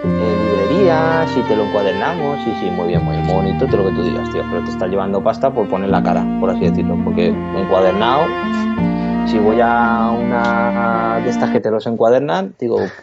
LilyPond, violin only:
\new Staff \with { instrumentName = "Violin" } { \time 4/4 \key bes \major \tempo 4 = 83 c''4. bes'8 a'4 g'4 | g'4 f'2 r4 | r2 f'2 | d'8 ees'8 f'8 ees'8 d'4 d'4 | }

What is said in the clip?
eh, librerías y te lo encuadernamos. Sí, sí, muy bien, muy bonito, todo lo que tú digas, tío. Pero te está llevando pasta por poner la cara, por así decirlo. Porque encuadernado, si voy a una de estas que te los encuadernan, digo,